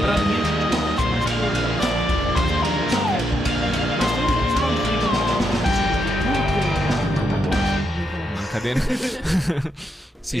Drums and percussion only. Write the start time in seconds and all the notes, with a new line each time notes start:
0.03 kick
0.17 kick, ride
0.45 ride
0.72 snare, ride
0.99 kick, ride
1.27 ride
1.55 ride
1.82 snare, ride
2.09 kick, ride
2.37 kick, ride
2.65 ride
2.92 snare, ride
3.19 ride
3.32 kick
3.45 kick, ride
3.73 ride
4.01 snare, ride
4.28 kick, ride
4.42 kick
4.56 kick, ride
4.85 ride
4.99 snare
5.13 snare
5.26 snare
5.40 snare
5.54 snare
5.66 kick, crash
5.93 kick, crash
6.07 crash
6.21 kick, crash
6.34 crash
6.48 kick, crash
6.61 crash
6.75 kick, crash
6.90 snare
7.03 high tom
7.16 mid tom
7.30 mid tom
7.44 floor tom
7.52 kick, snare, crash